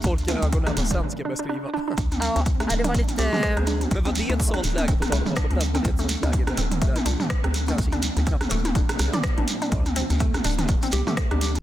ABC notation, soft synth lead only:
X:1
M:4/4
L:1/16
Q:"Swing 16ths" 1/4=124
K:Cmix
V:1 name="Soft synth lead"
z16 | z8 z2 G G c c z2 | z16 | z16 |
z16 | z8 z2 G G z G G z |]